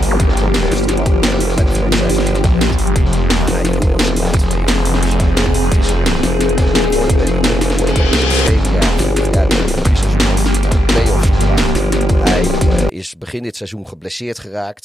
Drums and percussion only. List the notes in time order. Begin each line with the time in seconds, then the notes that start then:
0.03 closed hi-hat, open hi-hat
0.20 kick, closed hi-hat
0.29 snare
0.37 snare, closed hi-hat
0.54 snare, closed hi-hat
0.63 snare
0.72 snare, closed hi-hat, open hi-hat
0.88 snare, closed hi-hat
0.97 closed hi-hat
1.06 kick, closed hi-hat
1.23 snare, closed hi-hat
1.32 snare
1.40 closed hi-hat, open hi-hat
1.49 snare
1.58 kick, closed hi-hat
1.66 snare
1.75 closed hi-hat
1.92 snare, closed hi-hat
2.01 snare
2.09 closed hi-hat, open hi-hat
2.18 snare
2.26 closed hi-hat
2.34 snare, closed hi-hat
2.44 kick, snare, closed hi-hat
2.61 snare, closed hi-hat
2.70 kick, snare
2.78 closed hi-hat, open hi-hat
2.87 closed hi-hat
2.96 kick, closed hi-hat
3.05 snare
3.13 snare, closed hi-hat
3.30 snare, closed hi-hat
3.39 snare
3.47 snare, closed hi-hat, open hi-hat
3.65 snare, closed hi-hat
3.73 closed hi-hat
3.82 kick, closed hi-hat
3.99 snare, closed hi-hat
4.08 snare
4.16 closed hi-hat, open hi-hat
4.25 snare
4.33 kick, closed hi-hat
4.42 snare
4.51 closed hi-hat
4.68 snare, closed hi-hat
4.77 snare
4.85 closed hi-hat, open hi-hat
4.94 snare
5.03 closed hi-hat
5.11 closed hi-hat
5.20 kick, snare, closed hi-hat
5.37 snare, closed hi-hat
5.46 kick, snare
5.54 closed hi-hat, open hi-hat
5.72 kick, closed hi-hat
5.81 snare
5.89 snare, closed hi-hat
6.06 snare, closed hi-hat
6.15 snare
6.23 snare, closed hi-hat, open hi-hat
6.40 snare, closed hi-hat
6.49 closed hi-hat
6.58 kick, snare, closed hi-hat
6.66 snare
6.75 snare, closed hi-hat
6.84 snare
6.92 closed hi-hat, open hi-hat
7.01 snare
7.09 kick, closed hi-hat
7.18 snare
7.27 closed hi-hat
7.44 snare, closed hi-hat
7.52 snare
7.61 snare, closed hi-hat, open hi-hat
7.70 snare, closed hi-hat
7.78 snare, closed hi-hat
7.87 snare, closed hi-hat
7.96 kick, closed hi-hat
8.05 snare
8.13 snare, closed hi-hat
8.22 snare, closed hi-hat
8.30 snare, closed hi-hat, open hi-hat
8.39 snare, closed hi-hat
8.47 kick, closed hi-hat
8.56 snare
8.65 snare, closed hi-hat
8.82 snare, closed hi-hat
8.91 snare
8.98 snare, closed hi-hat, open hi-hat
9.16 snare, closed hi-hat
9.25 closed hi-hat
9.33 kick, closed hi-hat
9.51 snare, closed hi-hat
9.59 snare
9.68 closed hi-hat, open hi-hat
9.76 snare
9.85 kick, closed hi-hat
9.95 snare
10.02 closed hi-hat
10.20 snare, closed hi-hat
10.28 snare
10.37 closed hi-hat, open hi-hat
10.46 snare
10.54 closed hi-hat
10.63 closed hi-hat
10.71 kick, snare, closed hi-hat
10.89 snare, closed hi-hat
10.97 kick, snare
11.06 closed hi-hat, open hi-hat
11.23 kick, closed hi-hat
11.32 snare
11.41 snare, closed hi-hat
11.57 snare, closed hi-hat
11.67 snare
11.75 snare, closed hi-hat, open hi-hat
11.92 snare, closed hi-hat
12.01 closed hi-hat
12.09 kick, closed hi-hat
12.26 snare, closed hi-hat
12.35 snare
12.44 closed hi-hat, open hi-hat
12.53 snare
12.61 kick, closed hi-hat
12.70 snare
12.78 closed hi-hat